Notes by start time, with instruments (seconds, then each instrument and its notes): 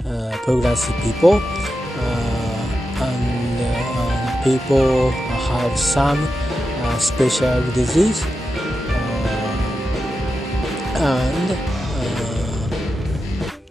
0.32 lead electric guitar A#4
0.62 distorted electric guitar G2 D3 G3, lead electric guitar D5, kick, open hi-hat
0.80 distorted electric guitar G2 D3 G3, open hi-hat
0.89 kick
0.96 distorted electric guitar G2 D3 G3, open hi-hat
1.15 distorted electric guitar G2 D3 G3, open hi-hat
1.32 distorted electric guitar G2 D3 G3, lead electric guitar D5, kick, open hi-hat
1.49 distorted electric guitar G2 D3 G3, open hi-hat
1.58 kick
1.65 distorted electric guitar G2 D3 G3, lead electric guitar C5, open hi-hat
1.83 distorted electric guitar G2 D3 G3, lead electric guitar A#4, open hi-hat
2.01 distorted electric guitar G2 D3 G3, kick, open hi-hat
2.19 distorted electric guitar G2 D3 G3, open hi-hat
2.27 kick
2.36 distorted electric guitar G2 D3 G3, open hi-hat
2.53 distorted electric guitar G2 D3 G3, open hi-hat
2.70 distorted electric guitar G2 D3 G3, kick, open hi-hat
2.87 distorted electric guitar G2 D3 G3, open hi-hat
2.96 kick
3.04 distorted electric guitar G2 D3 G3, open hi-hat
3.21 distorted electric guitar F2 C3 F3, kick, open hi-hat
3.38 distorted electric guitar F2 C3 F3, open hi-hat
3.56 distorted electric guitar F2 C3 F3, open hi-hat
3.65 kick
3.72 distorted electric guitar F2 C3 F3, lead electric guitar C5, open hi-hat
3.89 distorted electric guitar F2 C3 F3, open hi-hat
4.07 distorted electric guitar F2 C3 F3, lead electric guitar G5, kick, open hi-hat
4.23 distorted electric guitar F2 C3 F3, open hi-hat
4.34 kick
4.41 distorted electric guitar F2 C3 F3, lead electric guitar F5, open hi-hat
4.59 distorted electric guitar F2 C3 F3, open hi-hat
4.76 distorted electric guitar F2 C3 F3, lead electric guitar D5, kick, open hi-hat
4.89 distorted electric guitar F2, lead electric guitar A#4
4.94 distorted electric guitar C3 F3, lead electric guitar C5, open hi-hat
5.03 kick
5.09 distorted electric guitar F2 C3 F3, lead electric guitar A#4, open hi-hat
5.27 distorted electric guitar F2 C3 F3, lead electric guitar C5, open hi-hat
5.44 distorted electric guitar F2 C3 F3, kick, open hi-hat
5.62 distorted electric guitar F2 C3 F3, open hi-hat
5.72 kick
5.80 distorted electric guitar F2 C3 F3, lead electric guitar A#4, open hi-hat
5.96 distorted electric guitar D#3 A#3 D#4, kick, open hi-hat
6.14 distorted electric guitar D#3 A#3 D#4, lead electric guitar D5, open hi-hat
6.32 distorted electric guitar D#3 A#3 D#4, open hi-hat
6.41 kick
6.49 distorted electric guitar D#3 A#3 D#4, snare, open hi-hat
6.66 distorted electric guitar D#3 A#3 D#4, open hi-hat
6.83 distorted electric guitar D#3 A#3 D#4, lead electric guitar D5, kick, open hi-hat
6.99 distorted electric guitar D#3 A#3 D#4, open hi-hat
7.10 kick
7.17 distorted electric guitar D#3 A#3 D#4, lead electric guitar C5, snare, open hi-hat
7.33 distorted electric guitar D#3 A#3 D#4, lead electric guitar A#4, open hi-hat
7.50 distorted electric guitar D#3 A#3 D#4, kick, open hi-hat
7.69 distorted electric guitar D#3 A#3 D#4, open hi-hat
7.79 kick
7.86 distorted electric guitar D#3 A#3 D#4, snare, open hi-hat
8.04 distorted electric guitar D#3 A#3 D#4, open hi-hat
8.20 distorted electric guitar D#3 A#3 D#4, kick, open hi-hat
8.38 distorted electric guitar D#3 A#3 D#4, open hi-hat
8.48 kick
8.55 distorted electric guitar D#3 A#3 D#4, lead electric guitar A#4, snare, open hi-hat
8.73 distorted electric guitar D#3 A#3 D#4, open hi-hat
8.89 distorted electric guitar C3 G3 C4, lead electric guitar D5, kick, open hi-hat
9.07 distorted electric guitar C3 G3 C4, lead electric guitar C5, open hi-hat
9.16 kick
9.24 distorted electric guitar C3 G3 C4, lead electric guitar C5, snare, open hi-hat
9.42 distorted electric guitar C3 G3 C4, lead electric guitar G4, open hi-hat
9.59 distorted electric guitar C3 G3 C4, kick, open hi-hat
9.77 distorted electric guitar C3 G3 C4, open hi-hat
9.85 kick
9.93 distorted electric guitar C3 G3 C4, snare, open hi-hat
10.11 distorted electric guitar C3 G3 C4, open hi-hat
10.28 distorted electric guitar C3 G3 C4, kick, open hi-hat
10.45 distorted electric guitar C3 G3 C4, open hi-hat
10.54 kick
10.62 distorted electric guitar C3 G3 C4, snare, open hi-hat
10.80 distorted electric guitar C3 G3 C4, open hi-hat
10.96 distorted electric guitar C3 G3 C4, kick, open hi-hat
11.14 distorted electric guitar C3 G3 C4, open hi-hat
11.23 kick
11.31 distorted electric guitar C3 G3 C4, snare, open hi-hat
11.49 distorted electric guitar C3 G3 C4, open hi-hat
11.66 picked electric bass G1, distorted electric guitar G2 D3 G3, kick, crash
11.83 picked electric bass G1, distorted electric guitar G2 D3
11.93 kick
12.00 picked electric bass G1, distorted electric guitar G2 D3 G3, snare, open hi-hat
12.18 distorted electric guitar G2 D3
12.35 picked electric bass G1, distorted electric guitar G2 D3, kick, open hi-hat
12.53 picked electric bass G1, distorted electric guitar G2 D3, kick
12.71 picked electric bass D2, distorted electric guitar G2 D3 G3, snare, open hi-hat
12.88 picked electric bass G1, distorted electric guitar G2 D3, kick
13.05 picked electric bass G1, distorted electric guitar G2 D3, kick, open hi-hat
13.22 picked electric bass G1, distorted electric guitar G2 D3 G3
13.31 kick
13.40 picked electric bass G1, distorted electric guitar G2 D3, snare, open hi-hat